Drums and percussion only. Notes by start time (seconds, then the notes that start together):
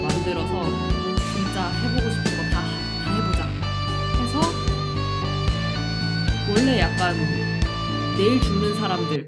0.08 snare, open hi-hat
0.63 open hi-hat
0.90 kick
1.17 kick, crash
1.72 open hi-hat
1.98 kick
2.24 snare, open hi-hat
2.52 kick
2.79 open hi-hat
3.33 kick, open hi-hat
3.88 open hi-hat
4.14 kick
4.41 snare, open hi-hat
4.68 kick
4.94 open hi-hat
5.47 kick, open hi-hat
6.01 open hi-hat
6.28 kick
6.55 snare, open hi-hat
6.82 kick
6.97 snare
7.09 open hi-hat
7.62 kick, open hi-hat
8.15 open hi-hat
8.42 kick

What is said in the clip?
만들어서 진짜 해보고 싶은 거다다 해보자 해서 원래 약간 내일 죽는 사람들